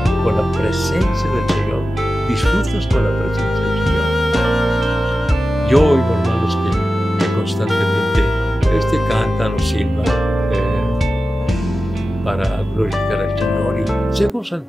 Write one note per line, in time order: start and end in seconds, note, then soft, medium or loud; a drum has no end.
0.00 2.86 F3 medium
0.00 0.15 A#3 medium
0.00 0.16 A4 soft
0.00 0.16 C5 medium
0.05 0.97 F1 medium
0.05 2.89 F3 medium
0.05 2.92 F3 medium
0.05 4.31 C4 medium
0.05 2.87 E4 medium
0.05 2.89 E4 medium
0.05 2.89 G4 medium
0.05 0.58 G4 loud
0.05 2.89 G4 medium
0.05 2.89 A5 medium
0.05 kick loud
0.05 closed hi-hat medium
0.13 0.16 G#4 soft
0.19 2.94 A5 medium
0.53 1.48 E4 medium
0.53 1.04 A#4 medium
0.53 closed hi-hat medium
1.01 2.40 G1 medium
1.01 2.90 A3 medium
1.01 1.70 C5 loud
1.01 kick medium
1.01 closed hi-hat medium
1.48 2.43 E4 medium
1.48 snare loud
1.48 closed hi-hat medium
1.97 3.01 G4 medium
1.97 2.41 A4 loud
1.97 closed hi-hat soft
2.43 2.88 A1 medium
2.43 2.67 D4 medium
2.43 2.62 A#4 loud
2.43 kick medium
2.43 closed hi-hat medium
2.67 3.01 E4 medium
2.90 3.83 G#1 loud
2.90 4.34 G#3 medium
2.90 4.33 G#3 medium
2.90 4.33 G4 medium
2.90 4.35 G4 soft
2.90 5.33 A#4 loud
2.90 4.36 A#4 medium
2.90 kick loud
2.90 closed hi-hat medium
2.96 4.35 C5 medium
3.38 4.43 G4 medium
3.38 closed hi-hat medium
3.86 4.30 D#2 loud
3.86 6.24 C4 medium
3.86 kick medium
3.86 closed hi-hat medium
4.33 5.26 A#1 medium
4.33 5.76 A#3 medium
4.33 5.75 A#3 medium
4.33 5.86 A#3 medium
4.33 5.75 C4 medium
4.33 5.75 D4 medium
4.33 5.78 C5 medium
4.33 5.77 A5 medium
4.33 snare loud
4.33 closed hi-hat medium
4.38 4.43 C#5 medium
4.44 5.82 D5 loud
4.82 8.32 C5 medium
4.82 closed hi-hat soft
5.29 5.77 C2 medium
5.29 5.81 D4 loud
5.29 7.67 A4 medium
5.29 kick medium
5.29 closed hi-hat medium
5.73 6.69 F2 medium
5.73 8.57 F3 medium
5.73 8.63 F3 medium
5.73 8.60 F3 medium
5.73 10.01 C4 medium
5.73 8.60 E4 medium
5.73 8.59 E4 soft
5.73 10.02 G4 medium
5.73 8.60 A5 medium
5.73 kick loud
5.73 closed hi-hat medium
5.79 6.28 E4 loud
5.79 8.61 G4 soft
5.84 8.62 A5 medium
6.25 7.18 E4 medium
6.25 6.75 G4 loud
6.25 closed hi-hat medium
6.71 8.12 G2 medium
6.71 8.61 A3 medium
6.71 7.42 A4 loud
6.71 kick medium
6.71 closed hi-hat medium
7.19 8.14 E4 medium
7.19 snare loud
7.19 closed hi-hat medium
7.67 8.72 G4 medium
7.67 8.60 A#4 loud
7.67 closed hi-hat soft
8.15 8.59 A1 medium
8.15 8.72 E4 medium
8.15 kick loud
8.15 closed hi-hat medium
8.61 9.54 G#1 loud
8.61 10.04 G#3 medium
8.61 10.05 G#3 medium
8.61 10.04 G#3 medium
8.61 10.06 G4 medium
8.61 10.07 A#4 soft
8.61 kick loud
8.61 closed hi-hat medium
8.66 9.67 C5 medium
8.66 10.06 C5 medium
9.11 10.16 G4 medium
9.11 closed hi-hat medium
9.58 10.02 D#2 medium
9.58 12.43 C4 medium
9.58 kick medium
9.58 closed hi-hat medium
10.04 10.98 A#1 loud
10.04 11.57 A#3 medium
10.04 11.48 A#3 medium
10.04 11.47 A#3 medium
10.04 11.47 D4 medium
10.04 11.47 A4 medium
10.04 11.49 A4 medium
10.04 11.50 C5 medium
10.04 snare loud
10.04 closed hi-hat medium
10.10 11.51 D5 loud
10.53 14.03 C5 medium
10.53 closed hi-hat soft
11.01 11.45 C2 medium
11.01 12.90 A4 medium
11.01 kick medium
11.01 closed hi-hat medium
11.48 12.40 F1 medium
11.48 14.30 F3 medium
11.48 12.13 G3 soft
11.48 12.13 A3 soft
11.48 14.30 C4 medium
11.48 12.13 E4 soft
11.48 14.30 G4 medium
11.48 14.30 A4 medium
11.48 14.30 E5 medium
11.48 kick loud
11.48 closed hi-hat medium
11.48 crash medium
11.95 13.85 A3 medium
11.95 closed hi-hat soft
12.43 13.83 G1 medium
12.43 13.36 E4 soft
12.43 kick medium
12.43 closed hi-hat medium
12.91 14.30 G4 medium
12.91 13.42 D5 loud
12.91 cross-stick loud
12.91 closed hi-hat medium
13.38 13.83 G3 soft
13.38 13.84 A3 soft
13.38 14.30 E4 medium
13.38 13.84 E4 soft
13.38 13.89 C5 medium
13.38 closed hi-hat soft
13.86 14.30 C2 medium
13.86 14.30 A3 medium
13.86 14.10 A4 medium
13.86 closed hi-hat medium